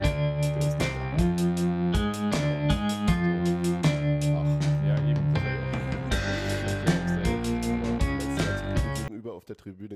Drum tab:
CC |----------------|----------------|x---------------|
HH |x-xxx-xxx-xxx-xx|x-xxx-x---------|x-xxx-xxx-xxx-xx|
SD |----o-------o---|----o---o-------|----o----o--o---|
T1 |----------------|----------oo----|----------------|
T2 |----------------|------------o---|----------------|
FT |----------------|--------------oo|----------------|
BD |o-----o---o---o-|o---------------|o-----o---o---o-|